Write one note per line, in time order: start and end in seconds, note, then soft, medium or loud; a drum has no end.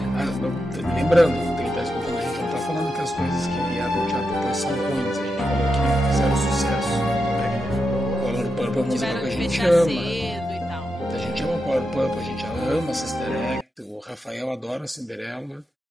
0.00 0.59 C2 soft
0.00 0.80 C2 medium
0.00 0.59 C3 soft
0.00 0.43 G3 medium
0.00 0.44 C5 medium
0.00 0.63 G5 soft
0.41 0.84 F3 soft
0.41 0.79 E4 soft
0.41 0.79 G4 soft
0.82 1.51 F1 medium
0.82 1.23 F2 medium
0.82 1.51 F2 medium
0.82 1.59 F5 medium
0.82 1.66 F5 medium
0.82 1.60 F5 medium
0.82 tam-tam medium
1.24 1.60 F4 soft
1.24 1.61 G#4 medium
1.62 1.99 F3 soft
1.62 1.99 F4 soft
1.62 1.99 G#4 medium
1.62 2.38 A#4 medium
1.62 2.02 G5 medium
1.62 2.07 G5 medium
1.62 2.04 G5 medium
2.03 2.38 F4 soft
2.03 2.38 G#4 medium
2.03 2.22 F5 medium
2.03 2.25 F5 medium
2.22 2.41 G5 medium
2.22 2.43 G5 medium
2.40 2.75 F3 medium
2.40 2.75 F4 soft
2.40 2.76 G#4 medium
2.40 3.17 G#4 medium
2.40 3.16 G#5 medium
2.40 3.20 G#5 medium
2.40 3.17 G#5 medium
2.79 3.12 F4 soft
2.79 3.13 G#4 medium
3.16 3.80 F1 medium
3.16 3.80 F2 medium
3.16 3.54 F2 medium
3.16 3.91 F4 medium
3.16 4.31 A5 medium
3.16 4.31 A5 loud
3.55 3.89 D4 soft
3.55 3.90 B4 medium
3.92 4.27 G3 medium
3.92 4.27 D4 medium
3.92 4.29 G4 medium
3.92 4.28 B4 medium
4.31 4.65 D4 medium
4.31 4.67 A4 medium
4.31 4.65 B4 medium
4.31 4.67 G5 medium
4.31 4.70 G5 loud
4.67 5.00 G3 medium
4.67 5.00 D4 medium
4.67 5.39 B4 medium
4.67 5.00 B4 medium
4.67 5.39 D5 medium
4.67 5.40 D5 medium
5.04 5.36 D4 medium
5.04 5.36 B4 medium
5.38 6.84 C#2 medium
5.38 5.74 C#2 medium
5.38 6.85 C#3 medium
5.38 5.75 A#4 medium
5.38 6.15 F5 medium
5.38 6.13 F5 medium
5.38 6.12 F5 medium
5.76 6.09 C#4 medium
5.76 6.09 A#4 medium
5.76 7.70 C#5 medium
6.13 6.47 G3 medium
6.13 6.47 C#4 medium
6.13 6.47 A#4 medium
6.13 6.31 G5 medium
6.13 6.32 G5 loud
6.13 6.31 G5 medium
6.31 6.48 A#5 medium
6.31 6.51 A#5 medium
6.47 6.69 G#5 medium
6.51 6.85 C#4 medium
6.51 6.86 A#4 medium
6.51 6.70 G#5 medium
6.68 6.88 G5 medium
6.68 6.89 G5 medium
6.73 6.90 G5 medium
6.87 7.70 A#1 medium
6.87 7.70 A#2 medium
6.87 7.25 G3 medium
6.87 7.25 C#4 medium
6.87 7.25 A#4 medium
6.87 7.52 F5 medium
6.87 7.49 F5 medium
6.91 7.51 F5 medium
7.30 7.67 C#4 soft
7.30 7.67 A#4 soft
7.49 7.70 D#5 medium
7.49 7.72 D#5 medium
7.69 8.11 C2 medium
7.69 9.35 C2 medium
7.69 8.45 C3 medium
7.69 9.76 G#4 medium
7.69 8.54 C#5 medium
7.69 8.24 C#5 medium
7.69 8.54 C#5 medium
8.12 8.51 F4 soft
8.12 8.51 C5 soft
8.55 8.95 C3 medium
8.55 8.94 G#3 soft
8.55 8.94 F4 soft
8.55 9.76 C5 medium
8.55 9.80 C5 soft
8.55 9.80 C5 medium
8.55 8.95 C5 soft
8.98 9.39 D#3 medium
8.98 9.35 F4 soft
8.98 9.35 C5 soft
9.38 9.78 C2 medium
9.38 9.99 C2 soft
9.38 9.79 E3 soft
9.80 10.21 C3 soft
9.80 10.17 E4 soft
9.80 10.17 C5 soft
10.20 12.50 F1 medium
10.20 10.59 F2 soft
10.20 12.51 F2 soft
10.20 10.95 F5 medium
10.20 10.96 F5 medium
10.61 10.96 C4 soft
10.61 10.96 C5 soft
10.98 11.35 G#3 soft
10.98 11.36 C4 soft
10.98 11.36 A#4 medium
10.98 11.36 C5 soft
10.98 11.77 G5 medium
10.98 11.78 G5 medium
11.38 11.74 C4 soft
11.38 11.73 C5 soft
11.38 11.78 C5 soft
11.76 12.12 G#3 soft
11.76 12.12 C4 soft
11.76 12.55 G#4 medium
11.76 12.12 C5 soft
11.76 12.54 G#5 medium
11.76 12.55 G#5 medium
12.16 12.51 C4 soft
12.16 12.51 C5 soft
12.54 12.91 D#2 medium
12.54 13.61 D#2 medium
12.54 13.61 D#3 soft
12.54 12.92 C5 soft
12.54 13.27 G5 medium
12.54 13.29 G5 medium
12.92 13.26 C4 soft
12.92 13.61 G4 medium
12.92 13.25 C5 soft
13.28 13.61 G3 soft
13.28 13.61 C4 soft
13.28 13.61 C5 soft
13.28 13.61 A#5 medium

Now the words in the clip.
Ah, lembrando, quem está escutando a gente não está falando que as coisas que vieram no teatro depois são ruins. A gente falou que não fizeram sucesso. É que não ficou. Color Purple é uma musical Tiveram que a gente ama. cedo e tal. A gente ama Color Purple, a gente ama Sister Act, o Rafael adora Cinderela.